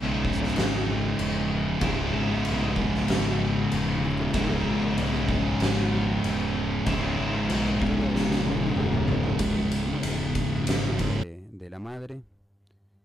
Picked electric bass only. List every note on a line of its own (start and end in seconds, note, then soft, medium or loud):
0.00 0.50 B1 loud
0.57 1.13 G#1 medium
1.19 1.76 E1 medium
1.82 2.10 C#1 medium
2.14 2.42 G#1 medium
2.45 3.02 B1 loud
3.08 3.65 G#1 medium
3.72 4.28 E1 medium
4.34 4.63 C#1 medium
4.66 4.94 G#1 medium
4.97 5.54 B1 medium
5.61 6.17 G#1 medium
6.24 6.80 E1 medium
6.87 7.15 C#1 medium
7.19 7.47 G#1 medium
7.50 8.07 B1 loud
8.13 8.70 G#1 medium
8.76 9.33 E1 medium
9.40 9.91 C#1 medium
10.02 10.54 E1 medium
10.67 11.18 G#1 medium